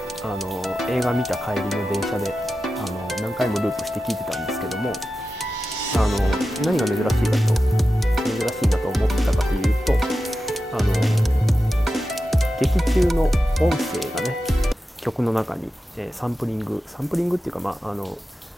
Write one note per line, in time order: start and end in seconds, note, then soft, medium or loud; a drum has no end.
0.00 1.45 B4 medium
0.00 1.33 D5 medium
0.00 5.96 A5 medium
0.10 closed hi-hat soft
0.18 closed hi-hat soft
0.41 closed hi-hat medium
0.64 2.25 E5 medium
0.64 closed hi-hat medium
0.79 1.54 C4 medium
0.79 1.54 E4 medium
0.79 1.54 F#4 medium
0.79 1.54 D5 medium
1.02 2.63 F#5 medium
1.02 closed hi-hat soft
1.25 closed hi-hat medium
1.33 2.48 D5 medium
1.33 closed hi-hat medium
1.56 1.68 C4 medium
1.56 1.68 E4 medium
1.56 1.68 F#4 medium
1.56 1.68 D5 medium
1.71 2.01 C4 medium
1.71 2.01 E4 medium
1.71 2.01 F#4 medium
1.71 3.16 B4 medium
1.71 2.01 D5 medium
1.71 closed hi-hat medium
1.94 closed hi-hat soft
2.02 2.14 C4 medium
2.02 2.14 E4 medium
2.02 2.14 F#4 medium
2.02 2.14 F#5 loud
2.02 closed hi-hat soft
2.25 3.55 E5 medium
2.25 closed hi-hat medium
2.49 4.33 D5 medium
2.49 closed hi-hat medium
2.64 3.39 C4 medium
2.64 3.39 E4 medium
2.64 3.39 F#4 medium
2.64 3.39 D5 medium
2.87 closed hi-hat soft
3.10 5.08 C5 medium
3.10 closed hi-hat medium
3.18 closed hi-hat medium
3.41 3.58 C4 medium
3.41 3.58 E4 medium
3.41 3.58 F#4 medium
3.41 3.58 E5 medium
3.56 5.28 E5 medium
3.56 closed hi-hat medium
3.79 closed hi-hat soft
3.87 closed hi-hat soft
4.10 closed hi-hat medium
4.33 4.71 F#5 medium
4.33 closed hi-hat medium
4.48 5.24 C4 medium
4.48 5.24 E4 medium
4.48 5.24 F#4 medium
4.48 5.24 D5 loud
4.71 6.24 F#5 medium
4.71 closed hi-hat soft
4.94 closed hi-hat medium
5.02 6.47 A5 medium
5.02 closed hi-hat medium
5.02 reverse cymbal medium
5.41 6.76 B5 medium
5.41 closed hi-hat medium
5.64 closed hi-hat soft
5.72 closed hi-hat soft
5.95 6.27 C4 loud
5.95 6.27 G4 medium
5.95 7.25 A4 loud
5.95 6.27 A4 medium
5.95 6.27 E5 loud
5.95 14.73 F#5 medium
5.95 kick loud
5.95 closed hi-hat medium
5.95 crash loud
5.95 downlifter medium
6.18 6.31 A1 medium
6.18 6.85 G4 medium
6.18 closed hi-hat loud
6.33 7.08 C4 medium
6.33 7.08 G4 medium
6.33 7.08 A4 medium
6.33 7.08 E5 loud
6.33 high woodblock medium
6.41 snare loud
6.56 closed hi-hat soft
6.64 closed hi-hat loud
6.79 9.09 F#4 medium
6.79 cross-stick soft
6.79 closed hi-hat medium
6.87 closed hi-hat medium
7.10 7.54 A2 loud
7.10 7.27 C4 medium
7.10 7.27 G4 medium
7.10 7.27 A4 medium
7.10 7.27 F#5 loud
7.10 kick loud
7.10 cross-stick medium
7.10 closed hi-hat loud
7.25 8.71 A4 medium
7.25 closed hi-hat medium
7.33 snare loud
7.48 closed hi-hat soft
7.56 7.69 C2 loud
7.56 cross-stick medium
7.56 closed hi-hat loud
7.72 8.01 A2 loud
7.79 kick loud
7.79 closed hi-hat medium
8.02 8.15 A1 loud
8.02 8.47 B4 medium
8.02 closed hi-hat loud
8.17 8.93 C4 medium
8.17 8.93 G4 medium
8.17 8.93 A4 medium
8.17 8.93 E5 loud
8.17 high woodblock medium
8.25 snare loud
8.41 9.63 C5 medium
8.41 closed hi-hat soft
8.48 closed hi-hat loud
8.64 kick loud
8.64 cross-stick soft
8.64 closed hi-hat medium
8.72 10.48 A4 loud
8.72 closed hi-hat medium
8.95 9.42 A1 medium
8.95 9.06 C4 medium
8.95 9.06 G4 medium
8.95 9.06 A4 medium
8.95 9.06 E5 medium
8.95 kick loud
8.95 closed hi-hat loud
9.10 9.39 G3 medium
9.10 9.39 C4 medium
9.10 11.53 F#4 medium
9.10 9.39 A4 medium
9.10 9.39 D5 medium
9.10 cross-stick soft
9.10 closed hi-hat medium
9.10 high woodblock medium
9.18 snare loud
9.18 closed hi-hat medium
9.33 kick medium
9.33 closed hi-hat soft
9.41 9.54 E1 medium
9.41 9.52 C4 medium
9.41 9.52 G4 medium
9.41 9.52 A4 medium
9.41 9.52 G5 loud
9.41 closed hi-hat loud
9.41 high woodblock medium
9.56 cross-stick soft
9.64 9.93 C5 loud
9.64 kick loud
9.64 closed hi-hat medium
9.87 10.00 A1 loud
9.87 11.00 B4 medium
9.87 closed hi-hat loud
10.02 10.77 C4 medium
10.02 10.77 G4 medium
10.02 10.77 A4 medium
10.02 10.77 E5 loud
10.02 high woodblock medium
10.10 snare loud
10.25 closed hi-hat soft
10.33 closed hi-hat loud
10.48 12.68 A4 loud
10.48 cross-stick soft
10.48 closed hi-hat medium
10.56 closed hi-hat medium
10.79 11.24 A2 loud
10.79 10.96 C4 medium
10.79 10.96 G4 medium
10.79 10.96 A4 medium
10.79 10.96 F#5 loud
10.79 kick loud
10.79 cross-stick medium
10.79 closed hi-hat loud
10.94 12.41 C5 medium
10.94 closed hi-hat medium
11.02 snare loud
11.18 closed hi-hat soft
11.25 11.38 C2 loud
11.25 cross-stick medium
11.25 closed hi-hat loud
11.41 11.70 A2 loud
11.49 kick loud
11.49 closed hi-hat medium
11.72 11.85 A1 loud
11.72 13.33 D5 medium
11.72 closed hi-hat loud
11.87 12.62 C4 medium
11.87 12.62 G4 medium
11.87 12.62 A4 medium
11.87 12.62 E5 loud
11.87 high woodblock medium
11.95 snare loud
12.10 13.82 E5 medium
12.10 closed hi-hat soft
12.18 closed hi-hat loud
12.33 kick loud
12.33 cross-stick soft
12.33 closed hi-hat medium
12.41 12.85 C5 loud
12.41 closed hi-hat medium
12.64 13.08 A1 medium
12.64 kick loud
12.64 closed hi-hat loud
12.79 13.62 B4 medium
12.79 cross-stick soft
12.79 closed hi-hat medium
12.79 high woodblock medium
12.87 snare loud
12.87 closed hi-hat medium
13.02 kick medium
13.02 closed hi-hat soft
13.10 13.55 D1 medium
13.10 closed hi-hat loud
13.10 high woodblock medium
13.25 cross-stick soft
13.33 14.63 D5 loud
13.33 kick loud
13.33 closed hi-hat medium
13.56 13.69 D2 medium
13.56 14.24 C5 medium
13.56 closed hi-hat loud
13.71 14.47 C4 medium
13.71 14.47 E4 medium
13.71 14.47 F#4 medium
13.71 14.47 D5 loud
13.71 high woodblock medium
13.79 snare loud
13.95 closed hi-hat soft
14.02 closed hi-hat loud
14.18 14.73 B4 loud
14.18 cross-stick soft
14.18 closed hi-hat medium
14.25 closed hi-hat medium
14.48 14.73 D1 loud
14.48 14.65 C4 medium
14.48 14.65 E4 medium
14.48 14.65 F#4 medium
14.48 14.65 E5 medium
14.48 kick loud
14.48 cross-stick medium
14.48 closed hi-hat loud
14.64 14.73 D5 medium
14.64 closed hi-hat medium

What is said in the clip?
あの映画見た帰りの電車であの何回もループして聞いてたんですけどもあの何が珍しいかと珍しいなと思ったかというとあの劇中の音声がね曲の中に、え、サンプリングサンプリングっていうかまああの